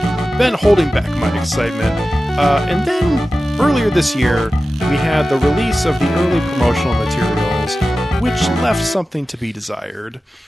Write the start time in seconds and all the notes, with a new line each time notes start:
Already playing: F#4
0.03 A1 D4 F#4 A4, bombo rim, high conga, short guiro
0.17 F#4, bombo rim, short guiro
0.32 D2, bombo rim, high conga, long guiro
0.47 E4
0.62 A1 D4 F#4 A4, bombo low, bombo rim, high conga, short guiro
0.77 F#4, bombo rim, short guiro
0.92 A1 E4, bombo low, bombo rim, high conga, long guiro
1.07 D4
1.22 E2 C#4 E4 A4, bombo rim, high conga, short guiro
1.37 C#4, bombo rim, short guiro
1.51 A1 C#4, bombo rim, high conga, long guiro
1.82 A1 C#4 E4 B4, bombo low, bombo rim, high conga, short guiro
1.97 A4, bombo rim, short guiro
2.11 D2, bombo low, bombo rim, high conga, long guiro
2.29 F#4
2.41 A1 D4 F#4 A4, bombo rim, high conga, short guiro
2.56 F#4, bombo rim, short guiro
2.71 D2, bombo rim, high conga, long guiro
2.89 E4
3.01 A1 D4 F#4 A4, bombo low, bombo rim, high conga, short guiro
3.17 D4, bombo rim, short guiro
3.31 D2 D4, bombo low, bombo rim, high conga, long guiro
3.61 A1 D4 F#4 A4, bombo rim, high conga, short guiro
3.77 bombo rim, short guiro
3.91 D2, bombo rim, high conga, long guiro
4.21 A1 D4 F#4 B4, bombo low, bombo rim, high conga, short guiro
4.37 bombo rim, short guiro
4.52 D2, bombo low, bombo rim, high conga, long guiro
4.80 A1 A3 D4 F#4 A4, bombo rim, high conga, short guiro
4.97 bombo rim, short guiro
5.11 D2, bombo rim, high conga, long guiro
5.41 A1 A3 D4 F#4 A4, bombo low, bombo rim, high conga, short guiro
5.57 bombo rim, short guiro
5.71 A1, bombo low, bombo rim, high conga, long guiro
6.00 E2 G3 C#4 E4 A4, bombo rim, high conga, short guiro
6.16 bombo rim, short guiro
6.30 A1 E3 C#4, bombo rim, high conga, long guiro
6.61 E2 C#4 E4 A4, bombo low, bombo rim, high conga, short guiro
6.76 F#4 C#5, bombo rim, short guiro
6.91 D2, bombo low, bombo rim, high conga, long guiro
7.06 D4 A4
7.21 A1 D4 F#4 A4, bombo rim, high conga, short guiro
7.37 D4 A4, bombo rim, short guiro
7.50 D2, bombo rim, long guiro
7.67 B3 G4
7.81 B1 A3 D4 F#4 B4, bombo low, bombo rim, high conga, short guiro
7.96 C#4 A4, bombo rim, short guiro
8.11 A1 C#4 G4, bombo low, bombo rim, high conga, long guiro
8.25 A3 F#4
8.40 E2 C#4 E4 A4, bombo rim, high conga, short guiro
8.56 G3 E4, bombo rim, short guiro
8.70 A1 G3 E4, bombo rim, high conga, long guiro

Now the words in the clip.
been holding back my excitement. Uh, and then earlier this year, we had the release of the early promotional materials, which left something to be desired.